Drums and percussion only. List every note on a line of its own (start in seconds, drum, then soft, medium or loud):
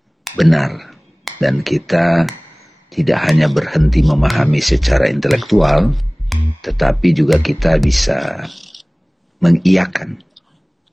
0.27 finger snap loud
1.28 finger snap loud
2.29 finger snap loud
3.29 finger snap loud
4.30 finger snap medium
5.31 finger snap loud
6.32 finger snap medium
7.33 finger snap loud
7.83 kick loud